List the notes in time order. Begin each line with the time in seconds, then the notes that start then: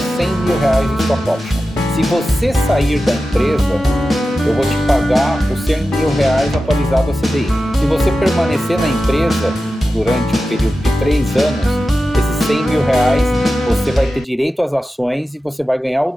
Already playing: E3 B3 C#4 A4
0.20 C#2 E2 A3, closed hi-hat
0.33 G#1
0.46 A1 A2 E3 C#4 G4, closed hi-hat
0.52 A4
0.61 closed hi-hat
0.73 kick, closed hi-hat
0.85 C#2
0.99 E2, snare, closed hi-hat
1.24 A2, closed hi-hat
1.38 snare
1.50 A1, kick, closed hi-hat
1.76 B1 E3 C#4 A4, closed hi-hat
2.02 snare, closed hi-hat
2.28 C#2, kick, closed hi-hat
2.41 F#1
2.54 G1 G2 D3 B3 G4, kick, closed hi-hat
2.69 closed hi-hat
2.81 kick, closed hi-hat
2.94 B1, snare
3.06 D2, snare, closed hi-hat
3.32 G2 A3, kick, closed hi-hat
3.58 G2 C#4, kick, closed hi-hat
3.84 D2 D3 A#3 F#4, kick, closed hi-hat
3.91 B3
4.10 B3, snare, closed hi-hat
4.24 closed hi-hat
4.36 E2 D4, closed hi-hat
4.50 F#1
4.62 G1 G2 D3 A#3 G4, closed hi-hat
4.68 B3
4.88 kick, closed hi-hat
5.01 B1
5.15 D2, snare, closed hi-hat
5.40 G2, kick, closed hi-hat
5.67 kick, closed hi-hat
5.80 G2
5.92 G1 D3 B3 G4, closed hi-hat
6.06 A1, snare
6.19 G1, snare
6.37 snare
6.45 G#1
6.54 floor tom
6.70 A1 A2 E3 C#4 A4, kick, closed hi-hat
6.84 closed hi-hat
6.97 kick, closed hi-hat
7.09 C#2
7.23 E2, snare, closed hi-hat
7.48 A2 A3, kick, closed hi-hat
7.74 A1 C#4, kick, closed hi-hat
7.99 C#2 E3 C#4 A4, kick, closed hi-hat
8.25 E2 B3, snare, closed hi-hat
8.51 E2 A2, closed hi-hat
8.56 A3
8.76 A1 A2 E3 C#4 A4, closed hi-hat
8.91 closed hi-hat
9.04 kick, closed hi-hat
9.16 C#2
9.28 E2, snare, closed hi-hat
9.55 A2, closed hi-hat
9.81 A1, kick, closed hi-hat
10.06 B1 E3 C#4 A4, closed hi-hat
10.33 snare, closed hi-hat
10.47 closed hi-hat
10.59 C#2, kick, closed hi-hat
10.70 F#1
10.85 G1 G2 D3 B3 G4, kick, closed hi-hat
11.11 kick, closed hi-hat
11.22 B1, snare
11.36 D2, snare, closed hi-hat
11.62 G2 B3, kick, closed hi-hat
11.88 G1 D4, kick, closed hi-hat
12.14 A1 D3 B3 G4, kick, closed hi-hat
12.41 A3, snare, closed hi-hat
12.66 B1 E2 B3, closed hi-hat
12.79 F#1
12.92 G1 G2 D3 B3 G4, closed hi-hat
13.19 kick, closed hi-hat
13.32 B1, snare
13.44 D2, snare, closed hi-hat
13.70 G2, kick, closed hi-hat
13.84 snare
13.96 kick, crash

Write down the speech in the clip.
100 mil reais de stock option. Se você sair da empresa, eu vou te pagar os 100 mil reais atualizado a CDI. Se você permanecer na empresa durante o período de três anos, esses 100 mil reais você vai ter direito às ações e você vai ganhar o